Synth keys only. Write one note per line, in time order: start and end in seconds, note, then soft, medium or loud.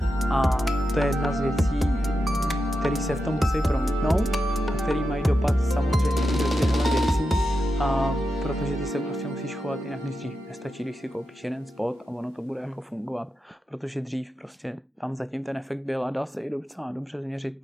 0.00 0.65 F5 medium
0.00 1.11 G5 loud
0.21 0.88 A#3 medium
0.66 1.34 F5 loud
0.89 1.57 A#3 medium
1.13 1.80 G5 loud
1.36 2.03 F5 medium
1.58 2.25 A#3 loud
1.81 2.49 G5 medium
2.04 3.42 F5 loud
2.26 2.95 A#3 medium
2.50 3.18 G5 loud
2.96 3.42 A#3 medium
3.19 3.41 G5 medium
3.42 4.78 G5 loud
3.64 4.32 D5 medium
3.88 4.55 A3 medium
4.33 5.01 D5 loud
4.57 5.25 A3 medium
4.79 5.25 G5 loud
5.02 5.25 D5 medium
5.26 5.93 A#3 loud
5.47 6.15 F5 loud
5.70 7.08 C5 medium
5.94 6.61 A#3 medium
6.16 6.84 F5 loud
6.63 7.01 A#3 medium
6.86 7.08 F5 medium
7.02 7.18 A#3 medium
7.08 7.21 F4 medium
7.14 7.24 G4 medium
7.25 11.98 A#3 medium
7.31 12.04 F4 medium
7.37 12.10 G4 loud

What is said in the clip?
A to je jedna z věcí, které se v tom musí promítnout a který mají dopad samozřejmě i do těchto věcí, a protože ty se prostě musíš chovat jinak než dřív. Nestačí, když si koupíš jeden spot a ono to bude jako hmm. fungovat, protože dřív prostě tam zatím ten efekt byl a dal se i docela dobře změřit,